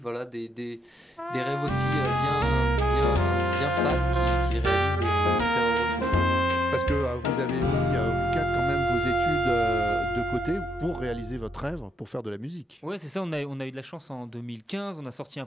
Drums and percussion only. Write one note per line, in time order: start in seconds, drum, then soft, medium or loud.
1.68 ride medium
1.92 ride soft
2.05 hi-hat pedal medium
2.05 ride medium
2.42 ride medium
2.78 hi-hat pedal medium
2.78 ride medium
3.02 ride soft
3.15 ride medium
3.40 ride soft
3.53 hi-hat pedal medium
3.53 ride medium
3.77 ride soft
3.90 ride medium
4.27 hi-hat pedal medium
4.27 ride medium
4.51 ride soft
4.64 ride medium
5.01 hi-hat pedal medium
5.01 ride medium
5.39 ride medium
5.76 hi-hat pedal medium
5.76 ride medium
5.88 snare soft
6.01 snare soft
6.13 ride medium
6.50 hi-hat pedal medium
6.50 ride medium
6.88 ride medium
7.25 hi-hat pedal medium
7.25 ride medium
7.49 ride soft
7.62 kick soft
7.62 crash medium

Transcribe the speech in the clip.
Voilà, des, des, des rêves aussi euh, bien bien bien fat qui qu'ils réalisent et on est hyper heureux pour eux Parce que euh, vous avez mis, euh, vous quatre, quand même vos études euh, de côté pour réaliser votre rêve, pour faire de la musique. Ouais, c'est ça, on a, eu de la chance en 2015, on a sorti un